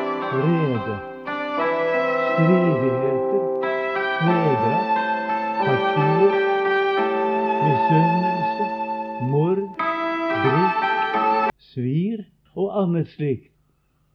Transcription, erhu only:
0.00 0.24 D5 medium
0.23 0.92 C5 medium
1.27 1.61 D5 medium
1.59 2.95 E5 medium
3.63 3.97 E5 medium
3.96 4.29 G5 medium
4.27 5.27 A5 medium
5.28 5.64 A5 medium
5.62 5.99 G5 medium
5.97 6.31 A5 medium
6.30 6.64 G5 medium
6.67 7.00 G5 medium
6.99 9.45 A5 medium
9.83 10.36 E5 medium
10.35 10.51 G5 medium
10.50 10.85 A5 loud
10.83 11.16 G5 medium
11.18 11.50 A5 medium

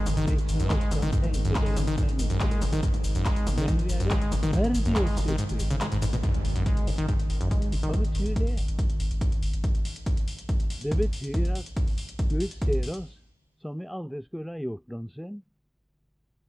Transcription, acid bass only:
0.06 0.10 A2 medium
0.17 0.26 D#3 loud
0.27 0.34 G#2 medium
0.60 0.68 F#2 medium
0.70 0.93 G#3 medium
0.91 0.95 A2 medium
1.02 1.11 D#3 loud
1.13 1.19 G#2 medium
1.45 1.53 F#2 medium
1.55 1.78 G#3 medium
1.77 1.80 A2 medium
1.87 1.96 D#3 loud
1.98 2.04 G#2 medium
2.30 2.39 F#2 medium
2.40 2.63 G#3 medium
2.62 2.65 A2 medium
2.73 2.81 D#3 loud
2.83 2.89 G#2 medium
3.15 3.24 F#2 medium
3.26 3.48 G#3 medium
3.47 3.50 A2 medium
3.58 3.66 D#3 loud
3.68 3.74 G#2 medium
4.00 4.09 F#2 medium
4.11 4.33 G#3 medium
4.32 4.35 A2 medium
4.43 4.51 D#3 loud
4.53 4.59 G#2 medium
4.85 4.94 F#2 medium
4.96 5.19 G#3 medium
5.17 5.21 A2 medium
5.28 5.36 D#3 loud
5.38 5.44 G#2 medium
5.71 5.76 C#3 loud
5.81 5.87 G#3 medium
5.92 5.97 G#2 medium
6.02 6.06 G#2 loud
6.13 6.16 B2 loud
6.24 6.29 G#2 medium
6.56 6.64 F#2 medium
6.66 6.89 G#3 medium
6.87 6.91 A2 medium
6.98 7.07 D#3 loud
7.09 7.14 G#2 medium
7.41 7.49 F#2 medium
7.51 7.74 G#3 medium
7.72 7.76 A2 medium
7.83 7.92 D#3 loud

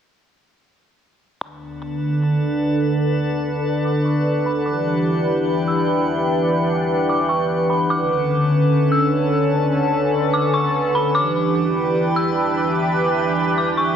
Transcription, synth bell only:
1.41 2.39 D6 loud
2.43 3.00 E6 medium
3.85 4.04 D6 medium
4.05 4.43 C#6 medium
4.46 4.65 B5 medium
4.66 5.63 D6 loud
5.68 6.25 E6 medium
7.09 7.29 D6 medium
7.29 7.67 C#6 medium
7.70 7.89 B5 medium
7.90 8.88 D6 loud
8.92 9.49 E6 medium
10.34 10.53 D6 loud
10.54 10.92 C#6 medium
10.95 11.14 B5 medium
11.15 12.12 D6 loud
12.16 12.73 E6 medium
13.58 13.77 D6 medium
13.77 13.96 C#6 medium

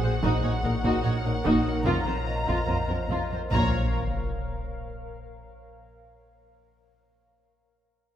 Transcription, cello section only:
0.03 0.11 A#2 medium
0.22 0.30 A#2 medium
0.42 0.50 A#2 medium
0.64 0.71 A#2 medium
0.84 0.92 A#2 medium
1.05 1.12 A#2 medium
1.25 1.33 A#2 medium
1.45 1.53 A#2 loud
1.85 1.93 F2 loud
2.06 2.14 F2 medium
2.47 2.55 F2 medium
2.69 2.77 F2 medium
2.88 2.96 F2 medium
3.09 3.17 F2 medium
3.31 3.39 F2 medium
3.53 3.98 A#2 medium

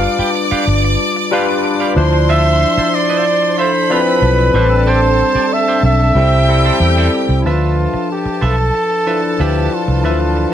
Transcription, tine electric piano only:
0.00 0.41 G3 medium
0.00 0.41 D4 medium
0.00 0.41 F4 medium
0.00 0.42 B4 medium
1.31 1.96 G3 medium
1.31 1.95 D4 medium
1.31 1.97 F4 medium
1.31 1.97 B4 loud
1.96 2.99 F3 medium
1.96 3.00 D4 medium
1.96 3.00 E4 medium
1.96 3.00 C5 loud
3.89 4.54 F3 medium
3.89 4.53 C4 medium
3.89 4.54 D4 medium
3.89 4.55 E4 medium
4.54 5.58 G3 medium
4.54 5.58 C4 medium
4.54 5.58 D4 medium
4.54 5.58 A4 medium
6.16 6.42 G3 medium
6.16 6.42 C4 medium
6.16 6.42 E4 medium
6.16 6.42 A4 medium
6.48 7.20 G3 medium
6.48 7.20 C4 medium
6.48 7.20 E4 medium
6.48 7.21 A4 medium
7.45 8.41 F3 medium
7.45 8.41 D4 medium
7.45 8.41 B4 medium
7.45 8.41 E5 medium
9.06 9.30 F3 medium
9.06 9.30 D4 medium
9.06 9.31 E4 medium
9.06 9.31 B4 medium
9.38 9.87 F3 medium
9.38 9.87 D4 medium
9.38 9.87 E4 medium
9.38 9.87 B4 medium
10.03 10.10 E3 medium
10.03 10.53 D4 medium
10.03 10.53 B4 medium
10.03 10.53 E5 medium
10.09 10.53 F3 medium

